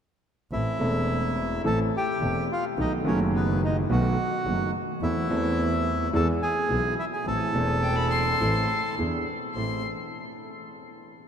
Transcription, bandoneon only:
0, 0, Header, 1, 2, 480
1, 0, Start_track
1, 0, Key_signature, 0, "minor"
1, 0, Tempo, 569801
1, 435, Time_signature, 4, 2, 24, 8
1, 1871, Tempo, 560224
1, 6191, Tempo, 570885
1, 9563, End_track
2, 0, Start_track
2, 0, Title_t, "Bandoneon"
2, 0, Program_c, 0, 23
2, 442, Note_on_c, 0, 76, 75
2, 443, Note_on_c, 0, 64, 64
2, 1365, Note_off_c, 0, 64, 0
2, 1365, Note_off_c, 0, 76, 0
2, 1396, Note_on_c, 0, 69, 68
2, 1408, Note_on_c, 0, 81, 92
2, 1503, Note_off_c, 0, 69, 0
2, 1512, Note_off_c, 0, 81, 0
2, 1651, Note_on_c, 0, 67, 68
2, 1663, Note_on_c, 0, 79, 82
2, 2087, Note_off_c, 0, 67, 0
2, 2094, Note_off_c, 0, 79, 0
2, 2124, Note_on_c, 0, 65, 65
2, 2135, Note_on_c, 0, 77, 82
2, 2229, Note_off_c, 0, 65, 0
2, 2238, Note_off_c, 0, 77, 0
2, 2367, Note_on_c, 0, 63, 59
2, 2376, Note_on_c, 0, 75, 74
2, 2472, Note_off_c, 0, 63, 0
2, 2479, Note_off_c, 0, 75, 0
2, 2596, Note_on_c, 0, 61, 53
2, 2605, Note_on_c, 0, 73, 68
2, 2704, Note_off_c, 0, 61, 0
2, 2711, Note_off_c, 0, 73, 0
2, 2836, Note_on_c, 0, 59, 56
2, 2847, Note_on_c, 0, 71, 68
2, 3058, Note_off_c, 0, 59, 0
2, 3064, Note_off_c, 0, 71, 0
2, 3087, Note_on_c, 0, 63, 50
2, 3097, Note_on_c, 0, 75, 63
2, 3192, Note_off_c, 0, 63, 0
2, 3200, Note_off_c, 0, 75, 0
2, 3319, Note_on_c, 0, 66, 63
2, 3330, Note_on_c, 0, 78, 76
2, 3999, Note_off_c, 0, 66, 0
2, 4005, Note_off_c, 0, 78, 0
2, 4278, Note_on_c, 0, 76, 83
2, 4281, Note_on_c, 0, 64, 65
2, 5197, Note_off_c, 0, 76, 0
2, 5199, Note_off_c, 0, 64, 0
2, 5241, Note_on_c, 0, 81, 97
2, 5242, Note_on_c, 0, 69, 72
2, 5346, Note_off_c, 0, 81, 0
2, 5347, Note_off_c, 0, 69, 0
2, 5472, Note_on_c, 0, 80, 83
2, 5480, Note_on_c, 0, 68, 64
2, 5917, Note_off_c, 0, 80, 0
2, 5921, Note_off_c, 0, 68, 0
2, 5958, Note_on_c, 0, 76, 80
2, 5959, Note_on_c, 0, 64, 64
2, 6010, Note_off_c, 0, 64, 0
2, 6010, Note_off_c, 0, 76, 0
2, 6080, Note_on_c, 0, 80, 68
2, 6090, Note_on_c, 0, 68, 48
2, 6187, Note_off_c, 0, 80, 0
2, 6192, Note_off_c, 0, 68, 0
2, 6201, Note_on_c, 0, 69, 71
2, 6202, Note_on_c, 0, 81, 88
2, 7609, Note_off_c, 0, 69, 0
2, 7610, Note_off_c, 0, 81, 0
2, 9563, End_track
0, 0, End_of_file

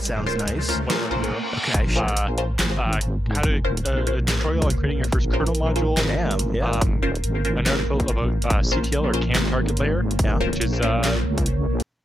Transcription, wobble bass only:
0, 0, Header, 1, 2, 480
1, 0, Start_track
1, 0, Key_signature, -5, "minor"
1, 0, Tempo, 422535
1, 60, Time_signature, 4, 2, 24, 8
1, 13433, End_track
2, 0, Start_track
2, 0, Title_t, "Wobble bass"
2, 0, Program_c, 0, 39
2, 0, Note_on_c, 0, 34, 93
2, 525, Note_off_c, 0, 34, 0
2, 539, Note_on_c, 0, 37, 103
2, 1005, Note_off_c, 0, 37, 0
2, 1260, Note_on_c, 0, 34, 94
2, 1500, Note_off_c, 0, 34, 0
2, 1980, Note_on_c, 0, 34, 96
2, 2925, Note_off_c, 0, 34, 0
2, 2941, Note_on_c, 0, 32, 96
2, 4366, Note_off_c, 0, 32, 0
2, 4381, Note_on_c, 0, 34, 96
2, 5085, Note_off_c, 0, 34, 0
2, 5101, Note_on_c, 0, 37, 99
2, 5565, Note_off_c, 0, 37, 0
2, 5580, Note_on_c, 0, 34, 100
2, 5805, Note_off_c, 0, 34, 0
2, 5821, Note_on_c, 0, 34, 92
2, 6765, Note_off_c, 0, 34, 0
2, 6780, Note_on_c, 0, 32, 99
2, 8205, Note_off_c, 0, 32, 0
2, 8219, Note_on_c, 0, 32, 101
2, 8924, Note_off_c, 0, 32, 0
2, 8940, Note_on_c, 0, 34, 91
2, 9440, Note_off_c, 0, 34, 0
2, 9440, Note_on_c, 0, 33, 91
2, 9645, Note_off_c, 0, 33, 0
2, 9660, Note_on_c, 0, 34, 94
2, 10605, Note_off_c, 0, 34, 0
2, 10616, Note_on_c, 0, 32, 97
2, 12043, Note_off_c, 0, 32, 0
2, 12057, Note_on_c, 0, 34, 99
2, 12763, Note_off_c, 0, 34, 0
2, 12778, Note_on_c, 0, 37, 96
2, 13244, Note_off_c, 0, 37, 0
2, 13258, Note_on_c, 0, 34, 101
2, 13433, Note_off_c, 0, 34, 0
2, 13433, End_track
0, 0, End_of_file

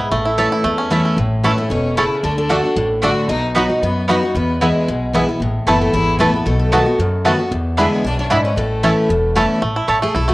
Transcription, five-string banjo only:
0, 0, Header, 1, 2, 480
1, 0, Start_track
1, 0, Key_signature, 3, "major"
1, 0, Tempo, 263852
1, 216, Time_signature, 4, 2, 24, 8
1, 18803, End_track
2, 0, Start_track
2, 0, Title_t, "Five-string banjo"
2, 0, Program_c, 0, 105
2, 0, Note_on_c, 0, 59, 55
2, 0, Note_on_c, 0, 64, 60
2, 202, Note_off_c, 0, 59, 0
2, 210, Note_on_c, 0, 57, 72
2, 455, Note_off_c, 0, 64, 0
2, 462, Note_on_c, 0, 64, 59
2, 693, Note_on_c, 0, 69, 53
2, 897, Note_off_c, 0, 57, 0
2, 926, Note_off_c, 0, 64, 0
2, 948, Note_on_c, 0, 64, 67
2, 1165, Note_on_c, 0, 57, 67
2, 1379, Note_off_c, 0, 69, 0
2, 1420, Note_on_c, 0, 61, 61
2, 1612, Note_off_c, 0, 64, 0
2, 1650, Note_on_c, 0, 64, 56
2, 1855, Note_off_c, 0, 57, 0
2, 1912, Note_on_c, 0, 57, 49
2, 2089, Note_off_c, 0, 61, 0
2, 2136, Note_off_c, 0, 64, 0
2, 2140, Note_off_c, 0, 57, 0
2, 2623, Note_on_c, 0, 57, 53
2, 2631, Note_on_c, 0, 61, 60
2, 2641, Note_on_c, 0, 64, 61
2, 2733, Note_off_c, 0, 57, 0
2, 2738, Note_off_c, 0, 61, 0
2, 2740, Note_off_c, 0, 64, 0
2, 3595, Note_on_c, 0, 57, 65
2, 3600, Note_on_c, 0, 61, 66
2, 3607, Note_on_c, 0, 64, 67
2, 3701, Note_off_c, 0, 57, 0
2, 3702, Note_off_c, 0, 61, 0
2, 3704, Note_off_c, 0, 64, 0
2, 4549, Note_on_c, 0, 57, 60
2, 4559, Note_on_c, 0, 66, 61
2, 4563, Note_on_c, 0, 62, 61
2, 4659, Note_off_c, 0, 57, 0
2, 4662, Note_off_c, 0, 62, 0
2, 4663, Note_off_c, 0, 66, 0
2, 5519, Note_on_c, 0, 57, 66
2, 5525, Note_on_c, 0, 62, 61
2, 5534, Note_on_c, 0, 66, 63
2, 5624, Note_off_c, 0, 57, 0
2, 5628, Note_off_c, 0, 62, 0
2, 5630, Note_off_c, 0, 66, 0
2, 6480, Note_on_c, 0, 59, 57
2, 6484, Note_on_c, 0, 63, 67
2, 6494, Note_on_c, 0, 66, 62
2, 6586, Note_off_c, 0, 63, 0
2, 6587, Note_off_c, 0, 59, 0
2, 6589, Note_off_c, 0, 66, 0
2, 7442, Note_on_c, 0, 59, 66
2, 7450, Note_on_c, 0, 63, 60
2, 7455, Note_on_c, 0, 66, 57
2, 7546, Note_off_c, 0, 59, 0
2, 7551, Note_off_c, 0, 63, 0
2, 7552, Note_off_c, 0, 66, 0
2, 8402, Note_on_c, 0, 59, 62
2, 8409, Note_on_c, 0, 64, 59
2, 8445, Note_off_c, 0, 64, 0
2, 8507, Note_off_c, 0, 59, 0
2, 9363, Note_on_c, 0, 59, 65
2, 9373, Note_on_c, 0, 64, 60
2, 9409, Note_off_c, 0, 64, 0
2, 9468, Note_off_c, 0, 59, 0
2, 10329, Note_on_c, 0, 57, 61
2, 10339, Note_on_c, 0, 64, 59
2, 10375, Note_off_c, 0, 64, 0
2, 10431, Note_off_c, 0, 57, 0
2, 11282, Note_on_c, 0, 57, 68
2, 11291, Note_on_c, 0, 64, 60
2, 11327, Note_off_c, 0, 64, 0
2, 11387, Note_off_c, 0, 57, 0
2, 12232, Note_on_c, 0, 57, 58
2, 12239, Note_on_c, 0, 63, 62
2, 12242, Note_on_c, 0, 66, 66
2, 12341, Note_off_c, 0, 57, 0
2, 12345, Note_off_c, 0, 63, 0
2, 12345, Note_off_c, 0, 66, 0
2, 13190, Note_on_c, 0, 57, 72
2, 13204, Note_on_c, 0, 66, 67
2, 13205, Note_on_c, 0, 63, 63
2, 13301, Note_off_c, 0, 57, 0
2, 13304, Note_off_c, 0, 63, 0
2, 13306, Note_off_c, 0, 66, 0
2, 14152, Note_on_c, 0, 59, 62
2, 14160, Note_on_c, 0, 62, 54
2, 14164, Note_on_c, 0, 64, 60
2, 14260, Note_off_c, 0, 59, 0
2, 14263, Note_off_c, 0, 62, 0
2, 14264, Note_off_c, 0, 64, 0
2, 15110, Note_on_c, 0, 59, 62
2, 15118, Note_on_c, 0, 62, 58
2, 15131, Note_on_c, 0, 64, 68
2, 15218, Note_off_c, 0, 59, 0
2, 15223, Note_off_c, 0, 62, 0
2, 15225, Note_off_c, 0, 64, 0
2, 16074, Note_on_c, 0, 57, 61
2, 16085, Note_on_c, 0, 64, 59
2, 16086, Note_on_c, 0, 61, 61
2, 16180, Note_off_c, 0, 57, 0
2, 16183, Note_off_c, 0, 61, 0
2, 16185, Note_off_c, 0, 64, 0
2, 17032, Note_on_c, 0, 57, 65
2, 17046, Note_on_c, 0, 61, 65
2, 17048, Note_on_c, 0, 64, 69
2, 17139, Note_off_c, 0, 57, 0
2, 17142, Note_off_c, 0, 61, 0
2, 17145, Note_off_c, 0, 64, 0
2, 17501, Note_on_c, 0, 57, 71
2, 17759, Note_on_c, 0, 64, 64
2, 17977, Note_on_c, 0, 69, 51
2, 18224, Note_off_c, 0, 57, 0
2, 18231, Note_on_c, 0, 57, 73
2, 18417, Note_off_c, 0, 64, 0
2, 18457, Note_on_c, 0, 64, 66
2, 18691, Note_off_c, 0, 57, 0
2, 18699, Note_on_c, 0, 57, 58
2, 18803, Note_off_c, 0, 57, 0
2, 18803, Note_off_c, 0, 64, 0
2, 18803, Note_off_c, 0, 69, 0
2, 18803, End_track
0, 0, End_of_file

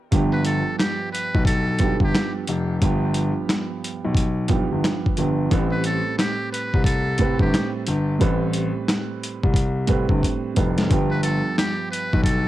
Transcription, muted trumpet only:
0, 0, Header, 1, 2, 480
1, 0, Start_track
1, 0, Tempo, 674157
1, 85, Time_signature, 4, 2, 24, 8
1, 8885, End_track
2, 0, Start_track
2, 0, Title_t, "Muted trumpet"
2, 0, Program_c, 0, 59
2, 233, Note_on_c, 0, 71, 74
2, 314, Note_off_c, 0, 71, 0
2, 329, Note_on_c, 0, 69, 90
2, 543, Note_off_c, 0, 69, 0
2, 560, Note_on_c, 0, 67, 83
2, 778, Note_off_c, 0, 67, 0
2, 800, Note_on_c, 0, 71, 79
2, 1018, Note_off_c, 0, 71, 0
2, 1039, Note_on_c, 0, 69, 89
2, 1409, Note_off_c, 0, 69, 0
2, 1449, Note_on_c, 0, 67, 86
2, 1659, Note_off_c, 0, 67, 0
2, 4069, Note_on_c, 0, 71, 70
2, 4152, Note_off_c, 0, 71, 0
2, 4174, Note_on_c, 0, 69, 82
2, 4386, Note_off_c, 0, 69, 0
2, 4404, Note_on_c, 0, 67, 89
2, 4621, Note_off_c, 0, 67, 0
2, 4646, Note_on_c, 0, 71, 81
2, 4862, Note_off_c, 0, 71, 0
2, 4881, Note_on_c, 0, 69, 89
2, 5250, Note_off_c, 0, 69, 0
2, 5275, Note_on_c, 0, 67, 79
2, 5491, Note_off_c, 0, 67, 0
2, 7910, Note_on_c, 0, 71, 71
2, 7993, Note_off_c, 0, 71, 0
2, 7998, Note_on_c, 0, 69, 86
2, 8217, Note_off_c, 0, 69, 0
2, 8246, Note_on_c, 0, 67, 91
2, 8462, Note_off_c, 0, 67, 0
2, 8479, Note_on_c, 0, 71, 83
2, 8698, Note_off_c, 0, 71, 0
2, 8717, Note_on_c, 0, 69, 88
2, 8885, Note_off_c, 0, 69, 0
2, 8885, End_track
0, 0, End_of_file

